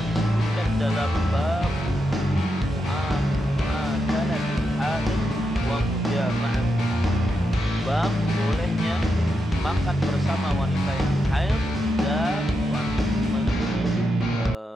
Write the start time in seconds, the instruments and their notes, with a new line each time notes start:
Already playing: clean electric guitar A2 E3 A3 C4 E4, distorted electric guitar A2 E3
0.05 picked electric bass A1
0.14 clean electric guitar A2 E3 A3 C4 E4, distorted electric guitar A2 E3, snare, open hi-hat
0.39 distorted electric guitar A2 E3 A3, picked electric bass A2, clean electric guitar A3 C4 E4, snare, open hi-hat
0.64 distorted electric guitar A2 E3, picked electric bass A2, kick, open hi-hat
0.88 distorted electric guitar A2 E3 A3, clean electric guitar A3 C4 E4, open hi-hat
1.01 picked electric bass E2
1.12 distorted electric guitar A2 E3, clean electric guitar E3 A3 C4 E4, kick, snare, open hi-hat
1.28 snare
1.37 picked electric bass E2, distorted electric guitar A2 E3, open hi-hat
1.61 picked electric bass F#1, distorted electric guitar F#2 C#3 F#3, clean electric guitar F#2 C#3 F#3 A3 C#4, kick, open hi-hat
1.86 distorted electric guitar F#2 C#3, kick, snare, open hi-hat
2.00 picked electric bass F#1
2.10 clean electric guitar F#2 C#3 F#3 A3, distorted electric guitar F#2 C#3, snare, open hi-hat
2.14 clean electric guitar C#4
2.36 picked electric bass F#2, distorted electric guitar F#2 C#3 F#3, clean electric guitar F#3 A3 C#4, open hi-hat
2.61 distorted electric guitar F#2 C#3, picked electric bass F#2, kick, open hi-hat
2.84 distorted electric guitar F#2 C#3 F#3, clean electric guitar F#3 A3 C#4, open hi-hat
2.97 picked electric bass C#2
3.08 distorted electric guitar F#2 C#3, clean electric guitar C#3 F#3 A3 C#4, kick, snare, open hi-hat
3.23 snare
3.33 picked electric bass C#2, distorted electric guitar F#2 C#3, kick, open hi-hat
3.57 picked electric bass D2, clean electric guitar D3 F#3 A3 D4, distorted electric guitar D3 A3 D4, kick, open hi-hat
3.84 distorted electric guitar D3 A3, snare, open hi-hat
3.95 picked electric bass D2
4.06 clean electric guitar D3 F#3 A3 D4, distorted electric guitar D3 A3, snare, open hi-hat
4.31 distorted electric guitar D3 A3 D4, picked electric bass D3, clean electric guitar F#3 A3 D4, snare, open hi-hat
4.57 distorted electric guitar D3 A3, picked electric bass D3, kick, open hi-hat
4.80 distorted electric guitar D3 A3 D4, clean electric guitar A3 D4, open hi-hat
4.84 clean electric guitar F#3
4.94 picked electric bass A1
5.05 clean electric guitar D3 F#3 A3 D4, distorted electric guitar D3 A3, kick, snare, open hi-hat
5.19 snare
5.30 picked electric bass A1, distorted electric guitar D3 A3, open hi-hat
5.54 picked electric bass A#1, clean electric guitar A#2 F3 A#3 D4, distorted electric guitar A#2 F3 A#3, kick, open hi-hat
5.79 distorted electric guitar A#2 F3, kick, open hi-hat
5.93 picked electric bass A#1
6.03 clean electric guitar A#2 F3 A#3 D4, distorted electric guitar A#2 F3, snare, open hi-hat
6.28 distorted electric guitar A#2 F3 A#3, picked electric bass A#2, clean electric guitar F3 A#3 D4, open hi-hat
6.54 distorted electric guitar A#2 F3, picked electric bass A#2, kick, open hi-hat
6.78 distorted electric guitar A#2 F3 A#3, clean electric guitar F3 A#3 D4, open hi-hat
6.92 picked electric bass F2
7.03 clean electric guitar A#2 F3 A#3 D4, distorted electric guitar A#2 F3, kick, snare, open hi-hat
7.28 picked electric bass F2, distorted electric guitar A#2 F3, kick, open hi-hat
7.53 picked electric bass A1, distorted electric guitar A2 E3 A3, kick, crash
7.78 distorted electric guitar A2 E3, snare, open hi-hat
7.91 picked electric bass A1
8.03 distorted electric guitar A2 E3, snare, open hi-hat
8.27 distorted electric guitar A2 E3 A3, picked electric bass A2, snare, open hi-hat
8.53 picked electric bass A2, distorted electric guitar A2 E3, kick, open hi-hat
8.78 distorted electric guitar A2 E3 A3, open hi-hat
8.90 picked electric bass E2
9.03 distorted electric guitar A2 E3, kick, snare, open hi-hat
9.15 snare
9.26 picked electric bass E2, distorted electric guitar A2 E3, open hi-hat
9.52 picked electric bass F#1, distorted electric guitar F#2 C#3 F#3, kick, open hi-hat
9.77 distorted electric guitar F#2 C#3, kick, snare, open hi-hat
9.89 picked electric bass F#1
10.02 distorted electric guitar F#2 C#3, snare, open hi-hat
10.25 picked electric bass F#2, distorted electric guitar F#2 C#3 F#3, open hi-hat
10.51 distorted electric guitar F#2 C#3, picked electric bass F#2, kick, open hi-hat
10.75 distorted electric guitar F#2 C#3 F#3, open hi-hat
10.86 picked electric bass C#2
11.00 distorted electric guitar F#2 C#3, kick, snare, open hi-hat
11.25 picked electric bass C2, distorted electric guitar F#2 C#3, kick, open hi-hat
11.50 picked electric bass D2, distorted electric guitar D3 A3 D4, kick, open hi-hat
11.75 distorted electric guitar D3 A3, snare, open hi-hat
11.86 picked electric bass D2
11.99 distorted electric guitar D3 A3, snare, open hi-hat
12.23 picked electric bass D3, distorted electric guitar D3 A3 D4, open hi-hat
12.49 picked electric bass D3, distorted electric guitar D3 A3, kick, open hi-hat
12.74 distorted electric guitar D3 A3 D4, open hi-hat
12.87 picked electric bass A1
12.98 distorted electric guitar D3 A3, kick, snare, open hi-hat
13.11 snare
13.23 picked electric bass D2, distorted electric guitar D3 A3, open hi-hat
13.47 picked electric bass A#1, distorted electric guitar A#2 F3 A#3, kick, snare
13.60 snare
13.73 distorted electric guitar A#2 F3
13.84 picked electric bass A#1, snare
13.97 distorted electric guitar A#2 F3, high tom
14.20 picked electric bass A#2, distorted electric guitar A#2 F3 A#3, high tom
14.33 mid tom
14.45 distorted electric guitar A#2 F3, picked electric bass A#2, kick